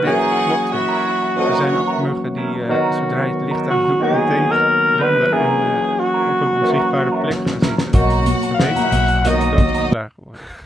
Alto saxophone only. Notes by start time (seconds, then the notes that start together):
0.07 G#4
0.73 F#4
3.70 F#4
4.03 G#4
4.51 A#4
5.01 B4
5.33 G#4
5.99 F#4
8.54 F5
8.63 F#5
9.27 D#5